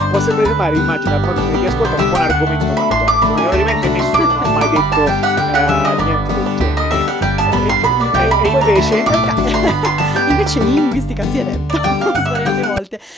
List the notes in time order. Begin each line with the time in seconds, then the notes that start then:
Already playing: G1 G2
0.00 C5
0.13 D3 G3 B3 G4 B4
0.30 A4
0.44 D2 D3 B4
0.75 D3 G3 B3 G4
0.91 B3 G4
1.05 G1 G2 G3
1.24 B3
1.36 A1 D3 G3 B3 D4 G4
1.53 G3 B3 G4
1.67 B1 D3 B3
1.85 D4 C5
1.97 C2 D3 G3 B3 G4 E5
2.14 G3 G4 G5
2.28 D2 D3 D4 F#5
2.47 A3
2.60 D3 A3 D4 F#4
2.77 D4 B5
2.90 A1 A2 D4 C6
3.07 A3 D6
3.21 D3 A3 D4 F#4 B5
3.38 A3 D4 F#4 G#5
3.52 D2 D3 A3 A5
3.68 A#5
3.82 C2 D3 A3 D4 F#4 B5
3.99 A3 D4 F#4 C6
4.13 B1 A2 D4 D6
4.30 D4 F#5
4.44 A1 D3 A3 D4 F#4 A5
4.61 A3 D4 F#4 D6
4.75 G1 G2 G3 B5
4.92 D4 A5
5.06 D3 G3 B3 G4 G5
5.23 G4 F#5
5.37 D2 D3 G3 G5
5.54 G4 F#5
5.68 D3 G3 B3 D4 G4 E5
5.84 G3 D#5
5.98 G1 G2 B3 D5
6.29 D3 G3 B3 G4
6.46 D4
6.60 D2 D3 G4
6.77 G3 D#5
6.91 D3 G3 B3 D4 G4 E5
7.07 G3 B3 G4 F#5
7.21 G1 G2 G3 G5
7.38 B3 A5
7.52 A1 D3 G3 B3 D4 G4 B5
7.69 G3 B3 G4 C6
7.83 B1 B2 B3 B5
8.00 D4 D5
8.14 C2 C3 G4 G5
8.31 G3 B5
8.45 D2 D3 A3 A5
8.61 D4 A#5
8.75 D3 A3 D4 F#4 B5
8.92 D4 C6
9.06 B1 A2 G3 D6
9.13 A3
9.24 D4
9.37 A1 D3 A3 D4 F#4
9.54 A3 C6
9.68 G1 G2 B3 B5
9.85 G3 C6
9.98 D3 G3 B3 G4 A5
10.15 B3 D4 G4 G5
10.30 D2 D3 G4
10.46 G3
10.60 D3 G3 B3 D4 G4
10.77 G3 B3 G4
10.91 G1 G2
11.22 D3 G3 B3 G4
11.53 D2 D3
11.70 D5
11.83 D3 G3 B3 G4 G5
12.00 B3 G4 F5
12.15 G1 G2 F#5
12.25 E5
12.35 F#5
12.45 D3 G3 B3 G4 G5
12.62 B3 G4 F#5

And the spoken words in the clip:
sembrare sembrare immagino da parte di chi ascolta un po' un argomento fantoccio no? Cioè, praticamente nessuno ha mai detto eh, niente del genere Eh, E- i- e- eh, e poi- invece? eh, ok. invece in linguistica si è detto svariate volte.